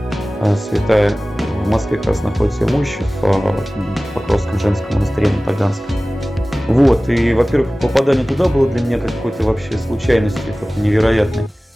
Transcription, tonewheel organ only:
0, 0, Header, 1, 2, 480
1, 0, Start_track
1, 0, Tempo, 640342
1, 572, Time_signature, 4, 2, 24, 8
1, 8593, End_track
2, 0, Start_track
2, 0, Title_t, "Tonewheel organ"
2, 0, Program_c, 0, 16
2, 0, Note_on_c, 0, 59, 67
2, 0, Note_on_c, 0, 66, 66
2, 0, Note_on_c, 0, 68, 68
2, 0, Note_on_c, 0, 75, 83
2, 1513, Note_off_c, 0, 75, 0
2, 1771, Note_on_c, 0, 80, 67
2, 1886, Note_off_c, 0, 80, 0
2, 1887, Note_on_c, 0, 78, 65
2, 2004, Note_off_c, 0, 78, 0
2, 2014, Note_on_c, 0, 75, 67
2, 2128, Note_off_c, 0, 75, 0
2, 2131, Note_on_c, 0, 71, 61
2, 2214, Note_off_c, 0, 59, 0
2, 2220, Note_off_c, 0, 66, 0
2, 2226, Note_off_c, 0, 68, 0
2, 2233, Note_on_c, 0, 61, 80
2, 2241, Note_on_c, 0, 66, 66
2, 2248, Note_off_c, 0, 71, 0
2, 2257, Note_on_c, 0, 71, 68
2, 2269, Note_on_c, 0, 76, 82
2, 5611, Note_on_c, 0, 83, 71
2, 5723, Note_off_c, 0, 83, 0
2, 5735, Note_on_c, 0, 80, 64
2, 5845, Note_off_c, 0, 80, 0
2, 5846, Note_on_c, 0, 78, 63
2, 6052, Note_off_c, 0, 61, 0
2, 6056, Note_off_c, 0, 66, 0
2, 6064, Note_off_c, 0, 71, 0
2, 6070, Note_off_c, 0, 76, 0
2, 6072, Note_off_c, 0, 78, 0
2, 6084, Note_on_c, 0, 76, 72
2, 6304, Note_on_c, 0, 61, 74
2, 6311, Note_off_c, 0, 76, 0
2, 6311, Note_on_c, 0, 66, 73
2, 6325, Note_on_c, 0, 71, 70
2, 6341, Note_on_c, 0, 76, 79
2, 8206, Note_off_c, 0, 61, 0
2, 8210, Note_off_c, 0, 66, 0
2, 8217, Note_off_c, 0, 71, 0
2, 8224, Note_on_c, 0, 59, 76
2, 8225, Note_off_c, 0, 76, 0
2, 8240, Note_on_c, 0, 64, 66
2, 8249, Note_on_c, 0, 68, 71
2, 8262, Note_on_c, 0, 75, 78
2, 8593, Note_off_c, 0, 59, 0
2, 8593, Note_off_c, 0, 64, 0
2, 8593, Note_off_c, 0, 68, 0
2, 8593, Note_off_c, 0, 75, 0
2, 8593, End_track
0, 0, End_of_file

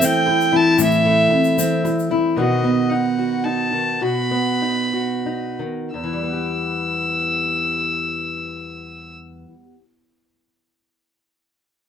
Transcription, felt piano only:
0, 0, Header, 1, 2, 480
1, 0, Start_track
1, 0, Key_signature, 1, "minor"
1, 0, Tempo, 527241
1, 722, Time_signature, 3, 2, 24, 8
1, 2643, Tempo, 555042
1, 3603, Tempo, 595829
1, 4083, Tempo, 636267
1, 4563, Tempo, 688863
1, 5043, Tempo, 720288
1, 9009, End_track
2, 0, Start_track
2, 0, Title_t, "Felt piano"
2, 0, Program_c, 0, 0
2, 0, Note_on_c, 0, 60, 69
2, 10, Note_on_c, 0, 52, 66
2, 244, Note_on_c, 0, 64, 73
2, 470, Note_off_c, 0, 52, 0
2, 484, Note_on_c, 0, 52, 59
2, 703, Note_off_c, 0, 52, 0
2, 717, Note_on_c, 0, 52, 91
2, 951, Note_off_c, 0, 52, 0
2, 964, Note_on_c, 0, 52, 63
2, 1186, Note_off_c, 0, 60, 0
2, 1200, Note_on_c, 0, 60, 62
2, 1420, Note_off_c, 0, 52, 0
2, 1434, Note_on_c, 0, 52, 64
2, 1660, Note_off_c, 0, 64, 0
2, 1674, Note_on_c, 0, 64, 68
2, 1902, Note_off_c, 0, 52, 0
2, 1916, Note_on_c, 0, 52, 58
2, 2205, Note_off_c, 0, 64, 0
2, 2206, Note_off_c, 0, 52, 0
2, 2207, Note_off_c, 0, 60, 0
2, 9009, End_track
0, 0, End_of_file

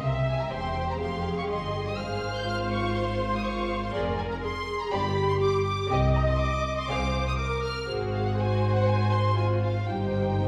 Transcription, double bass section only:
0, 0, Header, 1, 2, 480
1, 0, Start_track
1, 0, Key_signature, -4, "minor"
1, 0, Tempo, 490597
1, 26, Time_signature, 4, 2, 24, 8
1, 3861, Key_signature, -3, "minor"
1, 7707, Tempo, 505902
1, 10168, End_track
2, 0, Start_track
2, 0, Title_t, "Double bass section"
2, 0, Program_c, 0, 48
2, 27, Note_on_c, 0, 36, 42
2, 498, Note_off_c, 0, 36, 0
2, 507, Note_on_c, 0, 28, 46
2, 978, Note_off_c, 0, 28, 0
2, 988, Note_on_c, 0, 29, 47
2, 1458, Note_off_c, 0, 29, 0
2, 1472, Note_on_c, 0, 31, 48
2, 1939, Note_off_c, 0, 31, 0
2, 1949, Note_on_c, 0, 32, 52
2, 3861, Note_on_c, 0, 29, 66
2, 3862, Note_off_c, 0, 32, 0
2, 4260, Note_off_c, 0, 29, 0
2, 4820, Note_on_c, 0, 31, 59
2, 5218, Note_off_c, 0, 31, 0
2, 5780, Note_on_c, 0, 36, 62
2, 6181, Note_off_c, 0, 36, 0
2, 6744, Note_on_c, 0, 36, 54
2, 7146, Note_off_c, 0, 36, 0
2, 7710, Note_on_c, 0, 32, 54
2, 9576, Note_off_c, 0, 32, 0
2, 9613, Note_on_c, 0, 31, 49
2, 10168, Note_off_c, 0, 31, 0
2, 10168, End_track
0, 0, End_of_file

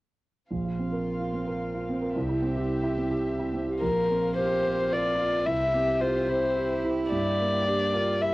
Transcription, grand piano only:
0, 0, Header, 1, 2, 480
1, 0, Start_track
1, 0, Tempo, 550964
1, 439, Time_signature, 3, 2, 24, 8
1, 7263, End_track
2, 0, Start_track
2, 0, Title_t, "Grand piano"
2, 0, Program_c, 0, 0
2, 444, Note_on_c, 0, 34, 27
2, 565, Note_on_c, 0, 65, 25
2, 581, Control_c, 0, 64, 127
2, 686, Note_on_c, 0, 60, 23
2, 756, Note_off_c, 0, 65, 0
2, 803, Note_on_c, 0, 70, 26
2, 876, Note_off_c, 0, 60, 0
2, 1042, Note_on_c, 0, 65, 27
2, 1163, Note_on_c, 0, 60, 28
2, 1184, Note_off_c, 0, 70, 0
2, 1231, Note_off_c, 0, 65, 0
2, 1280, Note_on_c, 0, 70, 31
2, 1351, Note_off_c, 0, 60, 0
2, 1520, Note_on_c, 0, 65, 29
2, 1644, Note_on_c, 0, 60, 31
2, 1658, Note_off_c, 0, 70, 0
2, 1707, Note_off_c, 0, 65, 0
2, 1753, Note_on_c, 0, 70, 31
2, 1828, Note_off_c, 0, 60, 0
2, 1837, Note_off_c, 0, 34, 0
2, 1870, Note_off_c, 0, 70, 0
2, 1876, Note_on_c, 0, 36, 39
2, 1887, Control_c, 0, 64, 0
2, 1990, Note_on_c, 0, 64, 35
2, 2033, Control_c, 0, 64, 127
2, 2107, Note_on_c, 0, 60, 34
2, 2176, Note_off_c, 0, 64, 0
2, 2227, Note_on_c, 0, 67, 36
2, 2294, Note_off_c, 0, 60, 0
2, 2465, Note_on_c, 0, 64, 35
2, 2585, Note_on_c, 0, 60, 31
2, 2606, Note_off_c, 0, 67, 0
2, 2655, Note_off_c, 0, 64, 0
2, 2704, Note_on_c, 0, 67, 36
2, 2777, Note_off_c, 0, 60, 0
2, 2951, Note_on_c, 0, 64, 32
2, 3076, Note_on_c, 0, 60, 27
2, 3098, Note_off_c, 0, 67, 0
2, 3149, Note_off_c, 0, 64, 0
2, 3202, Note_on_c, 0, 67, 25
2, 3273, Note_off_c, 0, 60, 0
2, 3288, Note_off_c, 0, 36, 0
2, 3323, Note_off_c, 0, 67, 0
2, 3323, Note_on_c, 0, 34, 35
2, 3336, Control_c, 0, 64, 0
2, 3473, Control_c, 0, 64, 127
2, 3569, Note_on_c, 0, 60, 26
2, 3806, Note_on_c, 0, 70, 32
2, 3954, Note_off_c, 0, 60, 0
2, 4049, Note_on_c, 0, 72, 31
2, 4191, Note_off_c, 0, 70, 0
2, 4286, Note_on_c, 0, 70, 32
2, 4432, Note_off_c, 0, 72, 0
2, 4521, Note_on_c, 0, 65, 28
2, 4670, Note_off_c, 0, 70, 0
2, 4733, Note_off_c, 0, 34, 0
2, 4759, Note_on_c, 0, 36, 31
2, 4763, Note_off_c, 0, 65, 0
2, 4783, Control_c, 0, 64, 0
2, 4924, Control_c, 0, 64, 127
2, 5003, Note_on_c, 0, 60, 26
2, 5239, Note_on_c, 0, 67, 34
2, 5382, Note_off_c, 0, 60, 0
2, 5473, Note_on_c, 0, 72, 32
2, 5621, Note_off_c, 0, 67, 0
2, 5717, Note_on_c, 0, 67, 34
2, 5859, Note_off_c, 0, 72, 0
2, 5962, Note_on_c, 0, 64, 32
2, 6102, Note_off_c, 0, 67, 0
2, 6160, Note_off_c, 0, 36, 0
2, 6201, Note_off_c, 0, 64, 0
2, 6201, Note_on_c, 0, 43, 32
2, 6214, Control_c, 0, 64, 0
2, 6333, Control_c, 0, 64, 127
2, 6448, Note_on_c, 0, 58, 30
2, 6684, Note_on_c, 0, 67, 31
2, 6825, Note_off_c, 0, 58, 0
2, 6921, Note_on_c, 0, 70, 36
2, 7062, Note_off_c, 0, 67, 0
2, 7153, Note_on_c, 0, 67, 36
2, 7263, Note_off_c, 0, 43, 0
2, 7263, Note_off_c, 0, 67, 0
2, 7263, Note_off_c, 0, 70, 0
2, 7263, End_track
0, 0, End_of_file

